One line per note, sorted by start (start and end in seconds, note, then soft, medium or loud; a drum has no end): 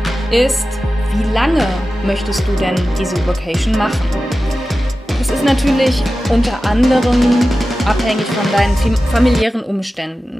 0.00 0.82 G#1 medium
0.00 2.35 D#3 medium
0.00 2.35 G#3 medium
0.00 2.36 G#3 medium
0.00 2.36 A#3 medium
0.00 2.36 C4 medium
0.00 2.36 G#4 medium
0.00 2.36 C5 medium
0.00 2.36 G5 medium
0.00 2.37 G5 medium
0.00 2.36 A#5 medium
0.00 riser medium
0.06 snare loud
0.06 clap medium
0.84 2.36 G#1 medium
1.61 snare loud
1.61 clap medium
2.38 3.31 C2 loud
2.38 3.33 C4 medium
2.38 3.33 C5 medium
2.38 3.33 D5 medium
2.38 3.33 D#5 medium
2.38 kick medium
2.38 snare soft
2.38 closed hi-hat medium
2.38 riser medium
2.57 2.84 D#3 medium
2.57 2.84 A#3 medium
2.57 2.85 C4 medium
2.57 2.85 D4 medium
2.57 2.85 G4 medium
2.57 closed hi-hat medium
2.77 kick medium
2.77 snare soft
2.77 closed hi-hat medium
2.86 2.94 D#3 medium
2.86 2.94 A#3 medium
2.86 2.95 C4 medium
2.86 2.95 D4 medium
2.86 2.95 G4 medium
2.96 closed hi-hat medium
3.15 3.20 D#3 medium
3.15 3.20 A#3 medium
3.15 3.21 C4 medium
3.15 3.21 D4 medium
3.15 3.21 G4 medium
3.15 kick medium
3.15 snare medium
3.15 closed hi-hat medium
3.35 closed hi-hat medium
3.53 3.59 D#3 medium
3.53 3.59 A#3 medium
3.53 3.59 C4 medium
3.53 3.60 D4 medium
3.53 3.60 F4 medium
3.53 kick medium
3.53 snare medium
3.53 closed hi-hat medium
3.74 3.91 C2 medium
3.74 3.91 C4 medium
3.74 3.91 C5 medium
3.74 3.91 D5 medium
3.74 3.91 D#5 medium
3.74 3.91 A#5 loud
3.74 closed hi-hat medium
3.83 3.91 D#3 medium
3.83 3.91 A#3 medium
3.83 3.91 C4 medium
3.83 3.92 D4 medium
3.83 3.92 G4 medium
3.93 4.86 C2 medium
3.93 4.88 C4 medium
3.93 4.88 C5 medium
3.93 kick medium
3.93 snare medium
3.93 closed hi-hat medium
4.11 4.39 D#3 medium
4.11 4.39 A#3 medium
4.11 4.39 C4 medium
4.11 4.39 D4 medium
4.11 4.40 G4 loud
4.11 closed hi-hat medium
4.32 kick medium
4.32 snare medium
4.32 closed hi-hat medium
4.41 4.49 D#3 medium
4.41 4.49 A#3 medium
4.41 4.49 C4 medium
4.41 4.50 D4 medium
4.41 4.50 G4 medium
4.51 closed hi-hat medium
4.69 4.75 D#3 medium
4.69 4.75 A#3 medium
4.69 4.76 C4 medium
4.69 4.76 D4 medium
4.69 4.76 G4 medium
4.69 kick medium
4.69 snare medium
4.69 closed hi-hat medium
4.90 closed hi-hat medium
5.08 5.14 D#3 medium
5.08 5.14 A#3 medium
5.08 5.14 C4 medium
5.08 5.15 D4 medium
5.08 5.15 F4 medium
5.08 kick medium
5.08 snare medium
5.08 closed hi-hat medium
5.28 5.46 C2 medium
5.28 5.46 C4 medium
5.28 5.46 C5 medium
5.28 5.46 D5 medium
5.28 5.46 D#5 medium
5.28 5.46 A#5 loud
5.28 closed hi-hat medium
5.38 5.46 D#3 medium
5.38 5.46 A#3 medium
5.38 5.46 C4 medium
5.38 5.47 D4 medium
5.38 5.47 G4 medium
5.48 6.41 A#1 loud
5.48 6.43 A#3 medium
5.48 6.43 A#4 medium
5.48 6.42 C5 medium
5.48 6.43 D5 medium
5.48 6.42 G#5 loud
5.48 kick medium
5.48 snare medium
5.48 closed hi-hat medium
5.66 5.94 F3 medium
5.66 5.94 A#3 medium
5.66 5.94 C4 medium
5.66 5.94 D4 medium
5.66 5.95 G#4 loud
5.66 snare medium
5.66 closed hi-hat medium
5.86 kick medium
5.86 snare medium
5.86 closed hi-hat medium
5.96 6.04 F3 medium
5.96 6.04 A#3 medium
5.96 6.04 C4 medium
5.96 6.05 D4 medium
5.96 6.05 G#4 medium
6.06 snare medium
6.06 closed hi-hat medium
6.24 6.30 F3 medium
6.24 6.30 A#3 medium
6.24 6.31 C4 medium
6.24 6.31 D4 medium
6.24 6.31 G#4 medium
6.24 kick medium
6.24 snare medium
6.24 closed hi-hat medium
6.45 snare medium
6.45 closed hi-hat medium
6.63 6.69 F3 medium
6.63 6.69 A#3 medium
6.63 6.69 C4 medium
6.63 6.69 D4 medium
6.63 6.70 G4 medium
6.63 kick medium
6.63 snare medium
6.63 closed hi-hat medium
6.83 7.01 A#1 medium
6.83 7.01 A#3 medium
6.83 7.01 A#4 medium
6.83 7.01 C5 medium
6.83 7.00 D5 medium
6.83 7.01 C6 loud
6.83 snare medium
6.83 closed hi-hat medium
6.92 7.01 F3 medium
6.92 7.01 A#3 medium
6.92 7.01 C4 medium
6.92 7.01 D4 medium
6.92 7.02 G#4 loud
7.03 7.95 A#1 loud
7.03 7.97 A#3 medium
7.03 7.97 C5 medium
7.03 7.97 G#5 loud
7.03 kick loud
7.03 snare medium
7.03 closed hi-hat medium
7.13 snare medium
7.21 7.49 F3 medium
7.21 7.49 A#3 medium
7.21 7.49 C4 medium
7.21 7.49 D4 medium
7.21 7.49 G#4 loud
7.21 snare medium
7.21 closed hi-hat medium
7.32 snare medium
7.41 kick loud
7.41 snare loud
7.41 closed hi-hat medium
7.51 7.59 F3 medium
7.51 7.59 A#3 medium
7.51 7.59 C4 medium
7.51 7.60 D4 medium
7.51 7.60 G#4 medium
7.51 snare medium
7.61 snare loud
7.61 closed hi-hat medium
7.71 snare medium
7.79 7.85 F3 medium
7.79 7.85 A#3 medium
7.79 7.85 C4 medium
7.79 7.86 D4 medium
7.79 7.86 G#4 medium
7.79 kick medium
7.79 snare loud
7.79 closed hi-hat medium
7.79 swell medium
7.90 snare medium
7.99 snare loud
7.99 closed hi-hat medium
8.09 snare medium
8.19 snare medium
8.29 8.36 A#3 medium
8.29 8.36 A#4 medium
8.29 8.36 C5 medium
8.29 8.36 D5 medium
8.29 8.36 A#5 medium
8.29 snare medium
8.38 8.55 A#3 loud
8.38 8.55 A#4 medium
8.38 8.55 C5 medium
8.38 8.55 D5 medium
8.38 8.55 C6 loud
8.45 snare loud
8.57 9.43 C2 loud
8.57 9.43 A#5 loud
8.57 kick loud
8.57 closed hi-hat medium
8.57 crash loud
8.57 impact medium
8.57 high woodblock medium
8.77 closed hi-hat medium
8.87 kick medium
8.96 closed hi-hat medium
9.16 closed hi-hat medium
9.35 snare loud
9.35 closed hi-hat medium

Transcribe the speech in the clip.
ist, wie lange möchtest du denn diese Vacation machen? Das ist natürlich unter anderem abhängig von deinen familiären Umständen.